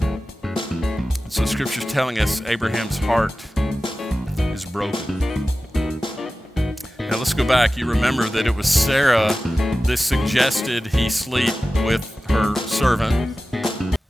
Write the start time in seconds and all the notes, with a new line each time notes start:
0.01 F#1 A3 E4 G#4 C#5, kick, closed hi-hat
0.17 muted clean electric guitar stroke
0.28 muted clean electric guitar stroke, muted slap bass stroke, closed hi-hat
0.43 F#2 A3 E4 G#4 C#5
0.55 muted clean electric guitar stroke, snare, closed hi-hat
0.71 E2, muted clean electric guitar stroke
0.82 A3 E4 G#4 C#5, kick, closed hi-hat
0.98 B1, muted clean electric guitar stroke
1.10 muted clean electric guitar stroke, kick, closed hi-hat
1.25 muted clean electric guitar stroke, muted slap bass stroke
1.36 C#2 A3 E4 G#4 C#5, kick, closed hi-hat
1.53 muted clean electric guitar stroke
1.65 muted clean electric guitar stroke, snare, closed hi-hat
1.80 A3 E4 G#4 C#5
1.92 muted clean electric guitar stroke, closed hi-hat
2.09 muted clean electric guitar stroke
2.20 F#1 A3 E4 G#4 C#5, kick, closed hi-hat
2.35 muted clean electric guitar stroke
2.47 muted slap bass stroke, muted clean electric guitar stroke, closed hi-hat
2.62 F#2 A3 E4 G#4 C#5
2.74 muted clean electric guitar stroke, snare, closed hi-hat
2.89 F#1, muted clean electric guitar stroke
3.01 A3 E4 G#4 C#5, kick, closed hi-hat
3.16 F#1, muted clean electric guitar stroke, closed hi-hat
3.29 muted clean electric guitar stroke, closed hi-hat
3.43 muted clean electric guitar stroke, muted slap bass stroke
3.56 C#2 A3 E4 G#4 C#5, kick, closed hi-hat
3.71 muted clean electric guitar stroke, closed hi-hat
3.83 muted clean electric guitar stroke, snare, closed hi-hat
3.99 A3 E4 G#4 C#5
4.11 B1, muted clean electric guitar stroke, kick, closed hi-hat
4.26 G1, muted clean electric guitar stroke
4.38 G#1 D#4 F#4 B4 D#5, kick, closed hi-hat
4.54 muted clean electric guitar stroke
4.66 muted slap bass stroke, muted clean electric guitar stroke, closed hi-hat
4.81 G#2 D#4 F#4 B4 D#5
4.93 muted clean electric guitar stroke, snare, closed hi-hat
5.09 F#2, muted clean electric guitar stroke
5.20 D#4 F#4 B4 D#5, kick, closed hi-hat
5.36 C#2, muted clean electric guitar stroke, closed hi-hat
5.47 muted clean electric guitar stroke, kick, closed hi-hat
5.63 muted slap bass stroke, muted clean electric guitar stroke
5.74 D#2 D#4 F#4 B4 D#5, kick, closed hi-hat
5.90 muted clean electric guitar stroke, closed hi-hat
6.03 muted clean electric guitar stroke, snare, closed hi-hat
6.18 D#4 F#4 B4 D#5
6.29 muted clean electric guitar stroke, closed hi-hat
6.45 muted clean electric guitar stroke
6.56 G#1 D#4 F#4 B4 D#5, kick, closed hi-hat
6.72 muted clean electric guitar stroke
6.83 muted clean electric guitar stroke, muted slap bass stroke, closed hi-hat
6.99 G#2 D#4 F#4 B4 D#5
7.11 muted clean electric guitar stroke, snare, closed hi-hat
7.27 G#1, muted clean electric guitar stroke
7.38 D#4 F#4 B4 D#5, kick, closed hi-hat
7.54 G#1, muted clean electric guitar stroke
7.66 muted clean electric guitar stroke, kick, closed hi-hat
7.82 D#2, muted clean electric guitar stroke
7.93 C#2 D#4 F#4 B4 D#5, kick, closed hi-hat
8.09 D#2, muted clean electric guitar stroke
8.21 muted clean electric guitar stroke, snare, closed hi-hat
8.36 G#2 D#4 F#4 B4 D#5
8.48 muted clean electric guitar stroke, kick, closed hi-hat
8.63 F1, muted clean electric guitar stroke
8.75 F#1 A3 E4 G#4 C#5, kick, crash
8.92 muted clean electric guitar stroke
9.03 muted slap bass stroke, muted clean electric guitar stroke, closed hi-hat
9.18 F#2 A3 E4 G#4 C#5
9.30 snare, clap, closed hi-hat
9.45 E2, muted clean electric guitar stroke
9.57 A3 E4 G#4 C#5, kick, closed hi-hat
9.72 B1, muted clean electric guitar stroke, closed hi-hat
9.84 muted clean electric guitar stroke, kick, closed hi-hat
10.00 muted slap bass stroke, muted clean electric guitar stroke
10.12 C#2 A3 E4 G#4 C#5, kick, closed hi-hat
10.27 muted clean electric guitar stroke, closed hi-hat
10.40 muted clean electric guitar stroke, snare, clap, closed hi-hat
10.55 A3 E4 G#4 C#5
10.67 muted clean electric guitar stroke, closed hi-hat
10.82 muted clean electric guitar stroke
10.93 F#1 A3 E4 G#4 C#5, kick, closed hi-hat
11.09 muted clean electric guitar stroke
11.20 muted slap bass stroke, muted clean electric guitar stroke, closed hi-hat
11.35 F#2 A3 E4 G#4 C#5
11.47 muted clean electric guitar stroke, snare, clap, closed hi-hat
11.62 F#1, muted clean electric guitar stroke
11.75 A3 E4 G#4 C#5, kick, closed hi-hat
11.90 F#1, muted clean electric guitar stroke, closed hi-hat
12.02 muted clean electric guitar stroke, closed hi-hat
12.17 muted clean electric guitar stroke, muted slap bass stroke
12.28 C#2 A3 E4 G#4 C#5, kick, closed hi-hat
12.44 muted clean electric guitar stroke, closed hi-hat
12.56 muted clean electric guitar stroke, snare, clap, closed hi-hat
12.71 A3 E4 G#4 C#5
12.83 B1, muted clean electric guitar stroke, kick, closed hi-hat
12.99 G1, muted clean electric guitar stroke
13.10 G#1 B3 F#4 G#4 D#5, kick, closed hi-hat
13.25 muted clean electric guitar stroke
13.37 muted clean electric guitar stroke, muted slap bass stroke, closed hi-hat
13.53 G#2 B3 F#4 G#4 D#5
13.64 muted clean electric guitar stroke, snare, clap, closed hi-hat
13.80 F#2, muted clean electric guitar stroke
13.92 B3, kick, closed hi-hat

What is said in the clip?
And so Scripture's telling us Abraham's heart is broken. Now let's go back. You remember that it was Sarah that suggested he sleep with her servant.